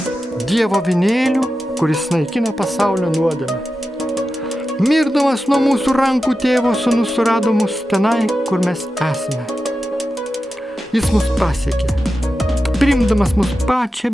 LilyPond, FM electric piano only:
\new Staff \with { instrumentName = "FM electric piano" } { \time 4/4 \key b \major \tempo 4 = 175 <b dis' ais' cis''>8. <b dis' ais' cis''>8 r2 r16 <b dis' ais' cis''>8 | <b dis' ais' cis''>8. <b dis' ais' cis''>8 r2 r16 <b dis' ais' cis''>8 | <b dis' ais' cis''>8. <b dis' ais' cis''>8 r2 r16 <b dis' ais' cis''>8 | <b dis' ais' cis''>8. <b dis' ais' cis''>8 r2 r8. |
<b dis' gis' cis''>8. <b dis' gis' cis''>8 r2 r16 <b dis' gis' cis''>8 | <b dis' gis' cis''>8. <b dis' gis' cis''>8 r2 r16 <b dis' gis' cis''>8 | <b dis' gis' cis''>8. <b dis' gis' cis''>8 r2 r16 <b dis' gis' cis''>8 | <b dis' gis' cis''>8. <b dis' gis' cis''>8 r2 r8. |
<b dis' ais' cis''>8. <b dis' ais' cis''>8 r2 r16 <b dis' ais' cis''>8 | <b dis' ais' cis''>8. <b dis' ais' cis''>8 r2 r16 <b dis' ais' cis''>8 | }